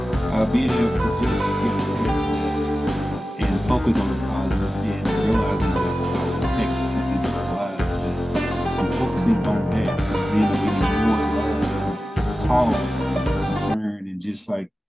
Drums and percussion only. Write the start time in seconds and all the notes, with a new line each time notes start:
0.13 kick, open hi-hat
0.68 snare, open hi-hat
0.96 kick
1.23 kick, crash
1.65 snare
1.79 snare, open hi-hat
2.05 kick
2.33 open hi-hat
2.87 snare, open hi-hat
3.42 kick, open hi-hat
3.69 kick
3.95 snare, open hi-hat
4.51 kick, open hi-hat
5.05 snare, open hi-hat
5.33 kick
5.60 kick, open hi-hat
6.02 snare
6.14 snare, open hi-hat
6.42 kick
6.70 open hi-hat
7.24 snare, open hi-hat
7.79 kick, open hi-hat
8.35 snare, open hi-hat
8.90 snare
9.17 high tom
9.31 high tom
9.44 mid tom
9.72 floor tom
9.85 floor tom
9.98 kick, crash
10.53 snare, open hi-hat
10.81 kick
11.08 open hi-hat
11.62 snare, open hi-hat
12.17 kick, open hi-hat
12.44 kick
12.58 snare
12.71 snare, open hi-hat
13.26 kick, open hi-hat